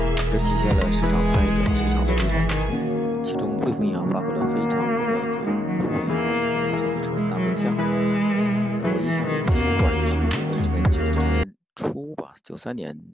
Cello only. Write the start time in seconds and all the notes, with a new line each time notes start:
Already playing: A#3
0.39 G#3
0.60 F#3
0.81 G#3
1.03 G#3
2.08 F#3
2.29 E3
2.50 D#3
2.71 A#3
3.77 G#3
3.98 F#3
4.19 A#3
4.40 A#3
5.46 G#3
5.67 F#3
5.89 D#3
6.10 A#3
7.15 G#3
7.37 F#3
7.57 G#3
7.79 G#3
8.84 F#3
9.06 E3
9.27 D#3
9.48 A#3
10.53 G#3
10.74 F#3
10.96 A#3
11.16 A#3